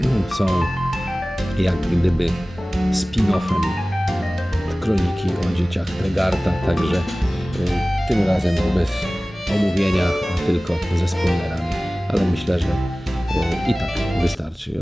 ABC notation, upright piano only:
X:1
M:4/4
L:1/8
Q:"Swing" 1/4=134
K:F
V:1 name="Upright piano"
[F,A,CEF] z6 [F,A,CFA] | z3 [_G,A,D_GA]3 z2 | z2 [G,B,DFG]2 z3 [G,A,CFG] | z4 z [G,A,CFG] z2 |
[G,A,CFG] z4 z [_G,_A,C_EF]2 | z4 z [^F,A,CD^F] z2 | z [F,A,C_EF]3 z2 [F,G,=B,DF] z | [E,G,CEG]3 [E,G,CEG] z2 [E,G,CEB] z |]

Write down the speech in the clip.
są jak gdyby spin-offem kroniki o dzieciach Tregarta, także tym razem bez omówienia, a tylko ze spoilerami, ale myślę, że y, i tak wystarczy.